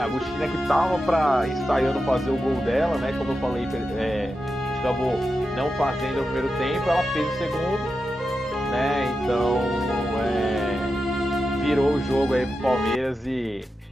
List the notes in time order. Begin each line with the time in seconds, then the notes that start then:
Already playing: C#2 G#4 G#5
0.21 C#2 F4 F5 G#5
0.92 D#4 D#5
1.25 F#4 F#5
1.59 F4 F5
1.94 D#4 D#5
2.29 C#4 C#5 F5
2.65 D#5
3.00 C#5
3.35 F#5
4.37 C2 G#4 F5 G#5
5.08 F#4 F#5
5.43 G#4 D#5 G#5
6.13 A#4 A#5
6.48 G#4 D#5 G#5
6.84 C#5 C#6
7.18 C5 C6
7.53 G#4 G#5
7.85 A#4 A#5
8.20 C5 C6
8.52 C#2 G#4 F5 G#5
9.20 F#4
9.24 F#5
9.54 A#4 A#5
9.88 G#4 G#5
10.23 F#4 F#5
10.57 F4 F5
11.62 G#5
12.61 D2 G#4 G#5 A#5